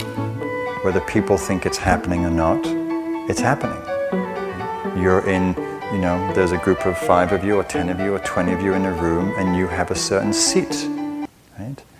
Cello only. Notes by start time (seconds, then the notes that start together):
0.16 A2
0.41 B4
0.91 A4
1.15 G4
1.40 F#4
1.66 G4
1.90 E4
3.38 B4
3.64 D5
3.88 C#5
4.12 B4
4.25 A4
4.36 G4
4.49 F#4
4.61 A4
4.86 G4
5.23 F#4
5.34 A4
5.58 G4
5.82 B4
6.05 A4
6.30 B4
6.54 D5
6.78 E5
7.02 F5
7.26 D#5
7.50 G5
7.74 F#5
7.98 E5
8.23 D5
8.48 A4
9.21 B4
9.46 A4
9.71 G4
9.97 F#4
10.21 E4
10.46 C#4
10.72 D4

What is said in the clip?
Right? Whether people think it's happening or not, it's happening. Right? You're in you know, there's a group of five of you, or ten of you, or twenty of you in a room, and you have a certain seat, right?